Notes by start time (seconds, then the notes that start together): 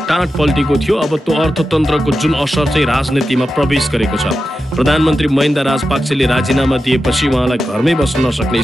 Already playing: F#4 C5 E5
0.07 muted clean electric guitar stroke, closed hi-hat
0.20 C2, muted clean electric guitar stroke, open hi-hat
0.35 C2 F3, muted clean electric guitar stroke, closed hi-hat
0.47 D2 F#3 F#4 C5 E5, kick, closed hi-hat, cowbell
0.62 closed hi-hat
0.75 D2 A3, kick, closed hi-hat
0.89 muted clean electric guitar stroke, closed hi-hat
1.02 muted clean electric guitar stroke, snare, cowbell
1.16 muted clean electric guitar stroke, closed hi-hat
1.29 A3 F#4 C5 E5, muted fingered electric bass stroke, closed hi-hat
1.44 C2 F3, muted clean electric guitar stroke, kick, closed hi-hat
1.57 F#3, muted fingered electric bass stroke, closed hi-hat, cowbell
1.71 A1, muted clean electric guitar stroke, closed hi-hat
1.84 F#4 C5 E5, kick, closed hi-hat
1.99 C2 A3, muted clean electric guitar stroke, closed hi-hat
2.11 A3 F#4 C5 E5, snare, cowbell
2.26 D2, muted clean electric guitar stroke
2.39 muted clean electric guitar stroke, open hi-hat
2.53 C2 F#3, muted clean electric guitar stroke, snare, closed hi-hat
2.66 D2 D4 F#4 C5 E5, kick, closed hi-hat, cowbell
2.81 closed hi-hat
2.94 D2, muted clean electric guitar stroke, kick, closed hi-hat
3.08 C4, muted clean electric guitar stroke, closed hi-hat
3.21 A3, muted clean electric guitar stroke, snare, cowbell
3.35 F#4 A4 C5, muted clean electric guitar stroke
3.48 F#4 C5 E5, muted clean electric guitar stroke, muted fingered electric bass stroke, closed hi-hat
3.63 C2 F3, muted clean electric guitar stroke, kick, closed hi-hat
3.76 D2 F#4 A4 C5, closed hi-hat, cowbell
3.90 muted clean electric guitar stroke, closed hi-hat
4.03 F#3 F#4 C5 E5, kick, closed hi-hat
4.18 D2 F#4 A4 C5, muted clean electric guitar stroke, closed hi-hat
4.30 A3 F4 C5 E5, snare, cowbell
4.42 F#4, muted clean electric guitar stroke, closed hi-hat
4.59 C2, muted clean electric guitar stroke, open hi-hat
4.72 C2 F3, muted clean electric guitar stroke, snare, closed hi-hat
4.85 D2 F#3 F#4 C5 E5, kick, closed hi-hat, cowbell
5.00 closed hi-hat
5.12 D2 A3, kick, closed hi-hat
5.28 muted clean electric guitar stroke, closed hi-hat
5.41 muted clean electric guitar stroke, snare, cowbell
5.55 muted clean electric guitar stroke, closed hi-hat
5.68 A3 F#4 C5 E5, muted fingered electric bass stroke, closed hi-hat
5.83 D2 F#3, muted clean electric guitar stroke, kick, closed hi-hat
5.96 D3 A3, muted clean electric guitar stroke, closed hi-hat, cowbell
6.11 muted clean electric guitar stroke
6.23 D3 F#4 C5 E5, kick, closed hi-hat
6.37 F#2 F#3 F#4 C5 E5, closed hi-hat
6.50 D2 F3 F#4 C5 E5, snare, cowbell
6.65 C2, muted clean electric guitar stroke, kick
6.78 muted clean electric guitar stroke, open hi-hat
6.92 D2 F#3, muted clean electric guitar stroke, closed hi-hat
7.05 D2 D4 F#4 C5 E5, kick, closed hi-hat, cowbell
7.20 closed hi-hat
7.32 D2, muted clean electric guitar stroke, kick, closed hi-hat
7.47 C4, muted clean electric guitar stroke, closed hi-hat
7.59 A3, muted clean electric guitar stroke, snare, cowbell
7.74 F#4 A4 C5, muted clean electric guitar stroke
7.87 F#4 C5 E5, muted clean electric guitar stroke, muted fingered electric bass stroke, closed hi-hat
8.01 C2 F3, muted clean electric guitar stroke, kick, closed hi-hat
8.14 D2 F#4 A4 C5, closed hi-hat, cowbell
8.29 muted clean electric guitar stroke, closed hi-hat
8.41 F#3 F#4 C5 E5, kick, closed hi-hat
8.56 D2 F#4 A4 C5, muted clean electric guitar stroke, closed hi-hat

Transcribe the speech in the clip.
टाँट पल्टेको थियो अब त्यो अर्थतन्त्रको जुन असर चाहिँ राजनीतिमा प्रवेश गरेको छ। प्रधानमन्त्री महेन्द्र राजपाक्सेले राजीनामा दिएपछि उहाँलाई घरमै बस्न नसक्ने